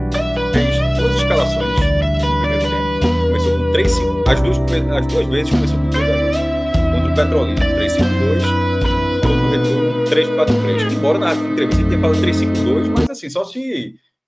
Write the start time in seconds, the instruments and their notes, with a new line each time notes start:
Already playing: fingered electric bass B1, tonewheel organ E3 G3 D4, grand piano F#4 G4 B4 D5
0.12 electric slide guitar E5, closed hi-hat
0.36 electric slide guitar B4
0.53 fingered electric bass C2, snare, closed hi-hat
0.58 electric slide guitar D5
0.78 electric slide guitar E5
0.95 electric slide guitar B4, closed hi-hat
1.18 electric slide guitar D5
1.36 electric slide guitar E5, closed hi-hat
1.61 electric slide guitar B4
1.77 fingered electric bass D2, kick, closed hi-hat
1.81 electric slide guitar D5
2.02 electric slide guitar E5
2.19 closed hi-hat
2.24 electric slide guitar B4
2.44 electric slide guitar D5
2.60 closed hi-hat
2.65 electric slide guitar B4
3.01 fingered electric bass E2, snare, closed hi-hat
3.43 closed hi-hat
3.85 kick, snare, closed hi-hat
4.26 fingered electric bass C2, tonewheel organ C4 D4 E4, saxophone section C4 E4, grand piano E4 G4 D5 A#5, kick, closed hi-hat
4.68 closed hi-hat
5.09 closed hi-hat
5.51 fingered electric bass D2, snare, closed hi-hat
5.92 electric slide guitar D5, closed hi-hat
6.33 electric slide guitar E5, closed hi-hat
6.74 fingered electric bass E2, kick, closed hi-hat
7.16 closed hi-hat
7.57 kick, closed hi-hat
7.62 electric slide guitar D5
7.98 fingered electric bass F#2, snare, closed hi-hat
8.03 electric slide guitar C5
8.40 closed hi-hat
8.44 electric slide guitar B4
8.81 kick, snare, closed hi-hat
8.86 electric slide guitar B4
9.22 fingered electric bass B2, saxophone section A3 C4 D#4, tonewheel organ A3 C4 D#4, grand piano C4 D#4 F#4 A4, kick, closed hi-hat
9.27 electric slide guitar B4
9.64 closed hi-hat
10.06 closed hi-hat
10.47 fingered electric bass A2, snare, closed hi-hat
10.89 closed hi-hat
11.30 closed hi-hat
11.71 fingered electric bass F#2, kick, closed hi-hat
12.13 closed hi-hat
12.55 closed hi-hat
12.96 fingered electric bass D#2, snare, closed hi-hat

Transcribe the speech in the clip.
fez duas escalações no primeiro tempo. Começou com três, cinco, as duas, as duas vezes começou com três zagueiros. Contra o Petrolina no 3-5-2 e contra o Retrô no 3-4-3. Embora na entrevista ele tenha falado 3-5-2, mas assim, só se